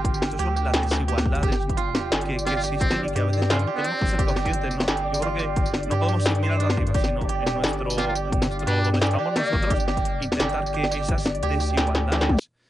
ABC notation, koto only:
X:1
M:4/4
L:1/8
Q:"Swing 16ths" 1/4=174
K:Cm
V:1 name="Koto"
G2 G G3 G z | G z F G3 G G- | G2 G z F G3 | G G3 G z F G- |
G2 G G2 c D z | G z G G3 G G- | G2 G z G G3 | G G3 G z G G- |
G2 G G3 G z |]